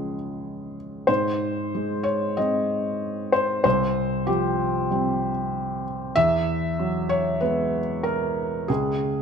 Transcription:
felt piano
Already playing: C#2 F3 G#3 C#4 G#4
1.07 G#2 C5
1.75 G#3
2.03 C#5
2.37 G#3 C4 D#5
3.32 C5
3.64 C2 C5
4.27 F3 G4
4.91 G3 C4
6.16 E2 E5
6.79 F#3
7.09 C#5
7.41 G#3 B3 B4
8.03 A#4
8.68 C#2 G#4

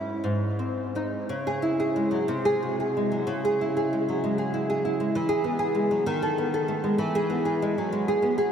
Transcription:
nylon-string guitar
Already playing: G#2 C#4 E4
0.24 G#2
0.59 C4
0.95 C4 D#4
1.29 C#3
1.47 G#4
1.62 E4
1.80 G#4
1.96 G#3
2.11 F#3
2.28 C3
2.45 G#4
2.62 F#4
2.80 G#4
2.97 G#3
3.12 F#3
3.27 C#3
3.45 G#4
3.61 E4
3.77 G#4
3.93 G#3
4.09 F#3
4.24 G#3
4.38 G#4
4.54 E4
4.70 G#4
4.85 E4
5.00 G#3
5.15 E3
5.29 G#4
5.44 B3
5.59 G#4
5.74 G#3
5.91 F#3
6.06 D#3
6.22 A4
6.38 B3
6.54 A4
6.68 A3
6.84 G#3
6.98 E3
7.15 G#4
7.30 B3
7.45 G#4
7.62 G#3
7.78 F#3
7.92 G#3
8.08 G#4
8.22 B3
8.38 G#4

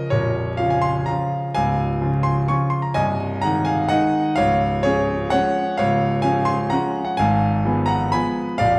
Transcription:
grand piano
Already playing: D#5
0.10 A#0 A#1 A#4 C#5
0.57 C#3 F3 F4 F5
0.70 G#5
0.81 G#5 C6
1.06 C#3 F3 F4 F5 A#5
1.54 C#1 C#2 F5 G#5
2.02 C#3 F3 F4
2.23 G#5 C6
2.48 C#3 F3 F4 G#5 C#6
2.70 C6
2.82 A#5
2.94 C1 C2 D#5 G#5
3.42 D#3 G#3 D#4 F#5 A#5
3.65 F5 G#5
3.89 D#3 G#3 D#4 D#5 F#5
4.36 C#1 C#2 C#5 F5
4.83 F3 G#3 C#4 G#4 C#5
5.30 F3 G#3 C#4 C#5 F#5
5.78 C#1 C#2 C#5 F5
6.22 F3 G#3 C#4 F5 G#5
6.45 G#5 C6
6.70 F3 G#3 C#4 F#5 A#5
7.05 F#5
7.17 G#1 G#2 F5 G#5
7.65 F3 G#3 B3
7.86 F#5 A#5
8.12 F3 G#3 B3 G#5 B5
8.58 A#0 A#1 D5 F5

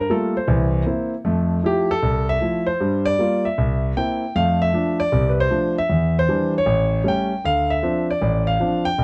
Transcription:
grand piano
0.00 A#4
0.10 G3 A3 A#3 F4 A4
0.37 C5
0.48 C2 E3
0.86 A#3 C4 E4
1.25 F2 A3
1.63 F3 A3 E4 G4
1.91 A4
2.03 C2
2.29 E5
2.41 F3 A3 E4
2.67 C5
2.80 G2 G3
3.06 D5
3.19 G3 A#3 F4
3.45 E5
3.58 C2
3.97 A#3 C4 E4 G5
4.35 F2 A3 F5
4.62 E5
4.73 F3 A3 D4
5.00 D5
5.12 C2 C3
5.29 B4
5.40 C5
5.50 F3 A3 D4
5.78 E5
5.90 E2
6.19 C5
6.29 E3 G3 D4
6.58 C#5
6.66 A1
7.04 G3 A3 C#4
7.08 G5
7.44 D2 F5
7.70 E5
7.83 F3 C4 D4
8.11 D5
8.22 A1
8.47 F5
8.60 F3 C4 D4
8.85 G5
8.99 C2

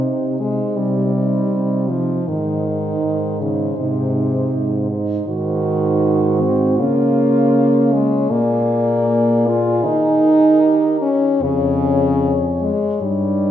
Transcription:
french horn
Already playing: C3 D#4 C5
0.04 C3
0.40 G#3 D#4 C5
0.76 C3 G3
1.14 D#4 C5
1.53 C3
1.88 F3 D#4 C5
2.28 G#2 D#3 D#4 C5
2.67 D#4 C5
3.04 G#2
3.41 C#3 D#4 C5
3.78 G#2 C3
4.15 D#4 C5
4.54 G#2
4.90 D#4 C5
5.27 G#2 D#3 F#4 C5
6.41 C4
6.78 C#3 A#3 F4 C#5
7.93 G#3
8.29 A#2 A#3 G#4 D5
9.48 F4
9.85 D#3 D#4 A#4
10.63 G4
11.01 C#4
11.41 F2 C#3 G#4 C#5
12.61 G#3
13.01 G2 G3 D#4

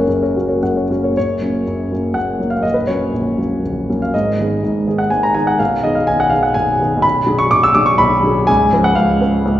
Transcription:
grand piano
Already playing: F#1 F#2 F#3 A#3 C#4 F#4 A#4 C#5 F#5
0.08 F#1 F#2 A#4
0.23 A#4 C#5
0.36 F#3 A#3 C#4 F#4
0.48 A#4 C#5
0.63 F#1 F#2 F#5
0.76 A#4 C#5
0.90 F#3 A#3 C#4 F#4
1.03 A#4 C#5
1.17 F#1 F#2 C#5
1.42 F#3 A#3 C#4
1.67 F#1 F#2
1.92 F#3 A#3 C#4
2.14 F#1 F#2 F#5
2.39 F#3 A#3 C#4
2.50 F5
2.56 A#1
2.63 A#0 D#5
2.74 B4
2.87 F#3 A#3 C#4 C#5
3.13 A#0 A#1
3.38 F#3 A#3 C#4
3.64 A#0 A#1
3.89 F#3 A#3 C#4
4.02 F5
4.14 G#1 G#2 D#5
4.39 D#3 B3 G#4
4.63 G#1 G#2
4.87 D#3 B3 G#4
4.98 F#5
5.10 G#1 G#2 G#5
5.23 A#5
5.34 D#3 B3 G#4 G#5
5.47 F#5
5.59 B0 B1 F5
5.83 D#3 B3 G#4 D#5
5.95 F5
6.07 B0 B1 G#5
6.20 F#5
6.30 D#3 B3 G#4 F5
6.43 F#5
6.54 B0 B1 G#5
6.79 D#3 B3 G#4
6.97 B1
7.02 B0 B5
7.26 F#3 D4 G#4
7.39 C#6
7.51 B0 B1 D6
7.63 E6
7.75 F#3 D4 G#4 D6
7.86 C#6
7.98 B0 B1 B5
8.23 F#3 D4 G#4
8.47 C#1 C#2 G#5
8.72 F3 C#4 B4
8.84 F#5
8.95 C#1 C#2 F5
9.20 F3 C#4 B4
9.45 C#1 C#2

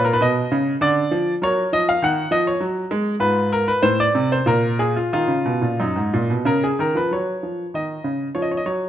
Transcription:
grand piano
Already playing: A#2 D#4
0.04 A#4
0.13 B4
0.21 B2 D#5
0.52 C#3
0.81 D3 D5
1.11 F3
1.42 F#3 A#4 C#5
1.73 F3 D#5
1.89 F5
2.02 D#3 F#5
2.31 F3 D#5
2.47 C#5
2.60 F#3
2.91 G#3
3.20 G#2 F4 B4
3.52 A#4
3.68 B4
3.83 A2 C5
4.00 D5
4.15 C3
4.32 C5
4.46 A#2 A#4
4.79 G#4
4.96 F4
5.13 D#3 D#4 F4
5.28 C#3
5.45 B2
5.62 A#2
5.80 F#2 D#4
5.96 G#2
6.14 A#2
6.30 B2
6.45 C#3 A#4
6.64 G#4
6.79 D#3 A#4
6.95 F3 B4
7.11 F#3 C#5
7.43 F3
7.74 D#3 D#5
8.04 C#3
8.35 F3 C#5
8.42 D#5
8.51 C#5
8.57 D#5
8.66 F#3 C#5

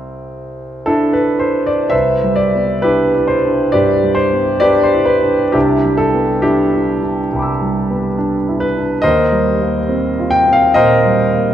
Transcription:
grand piano
Already playing: C2 C4 G4 D5 E5 B5
0.86 D4 E4 A4
1.13 B4
1.39 C5
1.67 D5
1.90 C2 B4 C5 E5
2.24 G3
2.36 D5
2.55 B3
2.82 D4 E4 G4 B4
3.16 E4
3.27 C5
3.45 D4
3.72 G2 G4 B4 D5
4.03 G3
4.15 C5
4.33 B3
4.60 D4 G4 B4 D5
4.83 C5
4.94 E4
5.06 B4
5.23 D4
5.52 C2 D4 E4 G4
5.85 G3
5.97 A4
6.14 B3
6.42 D4 E4 G4
6.73 E4
7.03 D4
7.33 C2 G5 B5
7.39 D6 E6
7.62 G3
7.90 B3
8.18 D4
8.49 E4
8.60 B4
8.78 D4
9.02 D#2 A#4 C5 D#5
9.32 G3
9.61 A#3
9.89 C4
10.19 F4
10.30 G5
10.48 C4
10.53 F5
10.74 A#2 A#4 C5 D#5
11.06 G3
11.35 A#3

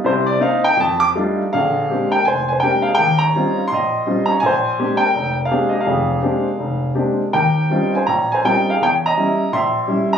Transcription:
upright piano
0.04 C2 C3 C5
0.26 D5
0.40 A#3 C4 D#4 F5
0.64 G5
0.77 F2 A5
1.00 D6
1.15 G3 A3 D4 D#4 F4
1.53 A#1 D3 G#4 F5
1.90 G#3 A#3 C4 D4 G4
2.12 A#4 G5
2.25 F1 C5 G#5
2.49 G#5
2.53 C5
2.60 G#3 A#3 C4 D4 G4 G5
2.64 A#4
2.82 F5
2.87 G#4
2.95 A#4 G5
2.99 D#2
3.19 A#5
3.24 C#5
3.35 G3 C4 C#4 D#4 F4
3.68 A#1 C6
3.74 D#5
4.06 G3 C4 C#4 D#4 F4
4.26 A#5
4.32 C#5
4.40 A#1 G#5
4.46 C5
4.78 G#3 A#3 C4 D4 G4
4.97 G5
5.02 A#4
5.14 F1
5.45 G#4 F5
5.51 G#3 A#3 C4 D4 G4
5.69 D#5
5.74 G4
5.80 F5
5.85 F1 F2 G#4
6.22 G#3 A#3 C4 D4 G4
6.59 F1
6.95 G#3 A#3 C4 D4 G4
7.33 D#2 A#4 G5
7.70 G3 C4 C#4 D#4 F4
7.95 C5 G#5
8.07 A#1 C#5 A#5
8.32 C5 G#5
8.44 G3 C4 C#4 D#4 F4 A#4 G5
8.70 G#4 F5
8.81 E2 C#5 G5
9.06 D#5 A#5
9.17 G3 C#4 E4
9.52 A#1 E5 C6
9.87 G3 C#4 E4
10.13 D#5 A#5

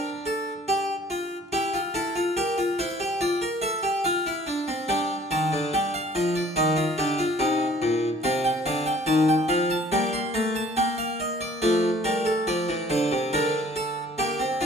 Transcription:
harpsichord
Already playing: D4
0.26 A4
0.68 G4
1.10 F4
1.52 E4 G4
1.74 F4
1.94 E4 A4
2.16 F4
2.37 G4 A#4
2.58 F4
2.79 E4 C5
3.00 G4
3.21 F4 D5
3.42 A#4
3.62 A4 E5
3.83 G4
4.04 F4 F5
4.26 E4
4.47 D4
4.68 C4
4.88 G3 D4 G5
5.31 D#3 A5
5.52 D3
5.73 G3 G5
5.94 F5
6.15 F3 D#5
6.35 D5
6.56 D#3 D#4 D#5
6.76 F4
6.98 D3 G4
7.19 F4
7.39 C3 D#4
7.82 A#2
8.23 C3 C4 F5
8.44 G5
8.66 D3 F5
8.86 G5
9.06 D#3 A5
9.28 G5
9.48 F3 F5
9.70 A5
9.92 G3 A#3 G5
10.13 C6
10.34 A3 A#5
10.55 A5
10.77 A#3 G5
10.98 F5
11.20 D#5
11.41 D5
11.62 F3 A3 D5
12.04 G3 A#4
12.25 A4
12.47 F3 D5
12.69 E3
12.90 D3 C5
13.12 C3
13.33 D3 D4 A#4
13.76 A4
14.18 A#3 G4
14.39 C4
14.61 D4 F4

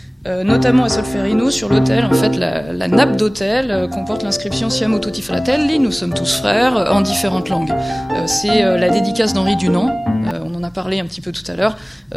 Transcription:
upright piano
0.48 C2 C3
0.90 C2 C3
1.31 C4 F4 A4
1.70 C2 C3
2.10 C3 C4 E4 A#4
2.92 C3 C4 E4 A#4
3.72 F2
3.91 F5
4.10 C4 F4 A4 E5
4.31 D5
4.51 C2
4.70 C5
4.90 C4 F4 A4 D5
5.30 F2 E5
5.51 F5
5.72 C4 F4 A4
6.11 C2 D5
6.31 E5
6.52 C4 F4 A4
6.72 F5
6.90 F2 D#5
7.09 F5
7.32 C4 D#4 A4
7.50 G5
7.70 C2 F5
7.90 G5
8.10 C4 D#4 A4 A5
8.30 G5
8.49 A#2 F5
8.70 E5
8.89 A#3 D4 A#4 F5
9.27 F2
9.46 G5
9.67 A#3 D4 A#4
9.88 F5
10.06 A2
10.27 A5

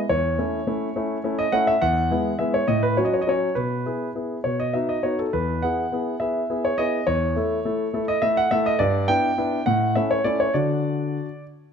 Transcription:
grand piano
0.09 E2 C#5
0.38 A3 C#4 E4
0.67 A3 C#4 E4
0.96 A3 C#4 E4
1.24 A3 C#4 E4
1.39 D#5
1.52 A3 C#4 E4 F#5
1.67 E5
1.82 E2 F#5
2.11 G#3 B3 E4
2.39 G#3 B3 E4 E5
2.54 C#5
2.68 A2 D#5
2.83 B4
2.97 F#3 C#4 F#4 C#5
3.05 D#5
3.14 C#5
3.21 D#5
3.27 F#3 C#4 F#4 C#5
3.55 B2 B4
3.85 B3 E4 G#4
4.15 B3 E4 G#4
4.44 B2 C#5
4.60 D#5
4.73 B3 D#4 F#4 E5
4.89 D#5
5.03 B3 D#4 F#4 C#5
5.19 A4
5.33 E2 B4
5.62 B3 E4 G#4 F#5
5.92 B3 E4 G#4
6.20 B3 E4 G#4 E5
6.50 B3 E4 G#4
6.65 C#5
6.78 B3 E4 G#4 D#5
7.07 E2 C#5
7.36 A3 E4 A4
7.65 A3 E4 A4
7.94 A3 E4 A4
8.08 D#5
8.22 A3 E4 A4 E5
8.37 F#5
8.51 A3 E4 A4 E5
8.66 D#5
8.79 G2 D5
9.08 B3 D4 E4 G5
9.38 B3 D4 E4
9.66 A2 F#5
9.95 A3 C#4 E4 E5
10.11 C#5
10.24 A3 C#4 E4 D5
10.40 C#5
10.54 D3 D4 F#4 D5

